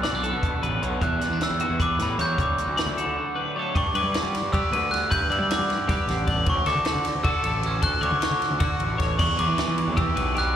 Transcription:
Already playing: B2 D3
0.03 B2 F#3 G3 B3 D4 D5, snare, closed hi-hat
0.13 B1 A3
0.23 D3 F#3 B3 D4 A4, closed hi-hat
0.33 B2
0.43 B2, kick, closed hi-hat
0.62 A1 C#3 F#3 B3 D4 B4, closed hi-hat
0.82 B1 B2 D3 F#3 B3 D4 C#5, closed hi-hat
1.01 E2 E3 G3 B3 E4 E5 F#6, kick, closed hi-hat
1.21 B3 D5, snare, closed hi-hat
1.30 E2 D4
1.40 E3 G3 B3 E4 E6, snare, closed hi-hat
1.44 G3
1.50 E2
1.59 E3 G3 B3 E4 F#4, closed hi-hat
1.70 E2
1.80 D4 B4 D6, kick, closed hi-hat
1.98 A2 B2 G3 B3 E4, snare, closed hi-hat
2.02 B5
2.17 E2 E3 G3 B3 E4 F#4 C#5 G6, snare, closed hi-hat
2.37 D2 D3 F#3 A3 D4, kick, closed hi-hat
2.42 D6
2.58 F#4, closed hi-hat
2.67 D2
2.75 D3 F#3 A3 D4 D5, snare, closed hi-hat
2.86 D2
2.96 D3 F#3 A3 D4 A4, closed hi-hat
3.06 D3
3.19 F#4
3.35 A2 F#3 A3 D4 B4
3.54 D3 F#3 A3 D4 C#5
3.59 A4
3.75 G2 D5 C#6, kick, ride
3.94 G2 E4 B4 D6, ride
4.03 G3
4.14 D3, snare, ride
4.23 G3
4.35 snare, ride
4.43 G2
4.53 G3 G4 B4 E6, kick, ride
4.72 D2 D3 B4, ride
4.91 B3 G4 F#6, snare, ride
5.10 G2 B4 G6, kick, ride
5.30 G2 E4 D5 E6, ride
5.40 G3
5.51 D3 D6, snare, ride
5.59 G3
5.70 snare, ride
5.78 G2
5.89 G3 G4 B4, kick, snare, ride
6.08 A1 D3, snare, ride
6.27 B3 D5, kick, ride
6.46 D2 C#5 C#6, kick, ride
6.66 D2 F#4 A4 D6, snare, ride
6.75 D3
6.85 D3, snare, ride
6.95 D3
7.05 snare, ride
7.15 D2
7.24 D3 F#4 A4 E6, kick, ride
7.43 A1 A2 A4, ride
7.63 C#4 F#4, ride
7.82 D2 A4 F#6, kick, ride
8.01 D2 F#4 C#5 D6, ride
8.12 D3
8.21 D3 C#6, snare, ride
8.31 D3
8.42 snare, ride
8.50 D2
8.60 D3 F#4, kick, ride
8.80 A1, ride
8.98 D2 C#5, kick, snare, ride
9.18 E2 E3 G3 B3 E4 D5 C#6, kick, crash
9.37 E2 G3 B3 D4 E4 B4 D6, ride
9.48 E3
9.57 E3 G3 B3 E4, snare, ride
9.68 E3
9.78 ride
9.87 E2
9.97 E3 G4 E6, kick, ride
10.16 B1 B2 G3 B3 E4 B4, ride
10.35 E3 G3 B3 E4 G4 F#6, snare, ride
10.40 G3

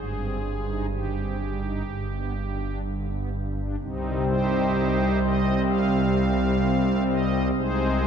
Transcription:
Already playing: G1 G2 G#4
0.15 C4
0.41 G3
0.65 D#4
0.89 D#3 G4
1.15 C4
1.40 G3
1.61 D#4
1.87 G1 G2
2.11 B3
2.35 G3
2.61 D4
2.86 D3
3.08 B3
3.32 G3
3.56 D4
3.80 C2 C3 G3 C4 D#4
4.27 D#4 G4 C5
5.23 D#5
5.67 F5
7.08 D#5
7.56 C2 C3 G#3 C4 D#4 G#4 C5

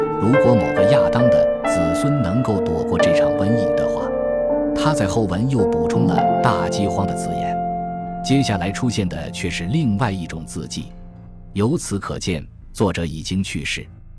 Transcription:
Already playing: D#3 A#3 A4
0.33 D3 C5
0.76 A#3 D5
1.19 C4 D5
1.64 D4 E5
2.55 A#3
2.99 D3 D5
3.49 A#3
3.99 C4
4.50 D4
5.58 A#3
5.94 F2
6.03 C3
6.12 A3
6.18 C4 F5
6.29 F4
6.38 C5

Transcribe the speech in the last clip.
如果某个亚当的子孙能够躲过这场瘟疫的话，他在后文又补充了“大饥荒”的字眼。接下来出现的却是另外一种字迹，由此可见，作者已经去世。